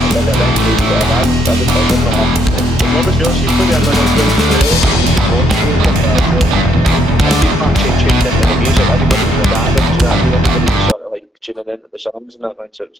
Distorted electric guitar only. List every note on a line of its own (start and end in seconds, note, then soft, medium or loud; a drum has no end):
0.00 0.11 E2 medium
0.00 0.11 B2 medium
0.00 0.11 E3 medium
0.13 0.32 E2 medium
0.13 0.33 B2 medium
0.34 0.55 E2 medium
0.34 0.56 B2 medium
0.34 0.55 E3 medium
0.57 0.78 A2 medium
0.57 0.78 E3 medium
0.57 0.78 A3 medium
0.80 1.00 A2 medium
0.80 1.00 E3 medium
0.80 1.00 A3 medium
1.01 1.22 E2 medium
1.01 1.22 B2 medium
1.01 1.22 E3 loud
1.25 1.44 E2 medium
1.25 1.44 B2 medium
1.47 1.67 E2 medium
1.47 1.67 B2 medium
1.68 1.88 E2 medium
1.68 1.89 B2 medium
1.68 1.90 E3 medium
1.89 2.10 E2 medium
1.89 2.10 B2 medium
2.11 2.32 E2 medium
2.11 2.33 B2 medium
2.11 2.34 E3 loud
2.33 2.55 E2 medium
2.33 2.55 B2 medium
2.58 2.78 E2 medium
2.58 2.78 B2 medium
2.79 3.00 E2 medium
2.79 3.01 B2 medium
2.79 3.01 E3 medium
3.02 3.22 E2 medium
3.02 3.23 B2 medium
3.24 3.45 E2 medium
3.24 3.45 B2 medium
3.47 3.68 E2 medium
3.47 3.69 B2 medium
3.47 3.69 E3 medium
3.69 3.90 E2 medium
3.69 3.90 B2 medium
3.91 4.13 E2 medium
3.91 4.14 B2 medium
3.91 4.14 E3 medium
4.15 4.36 A2 medium
4.15 4.37 E3 medium
4.15 4.37 A3 medium
4.38 4.59 D3 medium
4.38 4.59 A3 medium
4.38 4.59 D4 medium
4.62 muted distorted electric guitar stroke medium
4.72 4.82 E2 medium
4.83 4.92 E2 loud
4.93 5.04 E2 medium
5.06 5.17 E2 medium
5.17 5.27 G2 loud
5.28 5.38 E2 medium
5.39 5.50 E2 medium
5.50 5.61 A2 loud
5.61 5.69 E2 medium
5.70 5.79 E2 medium
5.80 5.91 G2 loud
5.91 6.02 E2 medium
6.04 6.14 E2 medium
6.15 6.25 E2 loud
6.26 6.37 E2 medium
6.38 6.50 E2 medium
6.51 6.62 G2 loud
6.63 6.72 E2 medium
6.73 6.84 E2 medium
6.85 6.96 E2 loud
6.97 7.07 E2 medium
7.08 7.19 E2 medium
7.19 7.41 D3 loud
7.43 7.51 E2 loud
7.53 muted distorted electric guitar stroke medium
7.63 7.75 E2 medium
7.75 7.86 G2 loud
7.86 8.04 E2 medium
8.09 8.20 B2 loud
8.22 muted distorted electric guitar stroke medium
8.32 8.43 E2 medium
8.44 8.54 E2 loud
8.55 8.66 E2 medium
8.67 8.76 E2 medium
8.76 8.87 G2 loud
8.89 8.99 E2 medium
9.00 9.11 E2 medium
9.11 9.21 A2 loud
9.22 9.33 E2 medium
9.34 9.44 E2 medium
9.45 9.55 G2 loud
9.55 9.65 E2 medium
9.66 9.77 E2 medium
9.78 9.88 E2 loud
9.89 9.98 E2 medium
10.00 10.11 E2 medium
10.11 10.22 G2 loud
10.22 10.32 E2 medium
10.33 10.42 E2 medium
10.44 10.54 E2 loud
10.55 10.66 E2 medium
10.66 10.91 G2 loud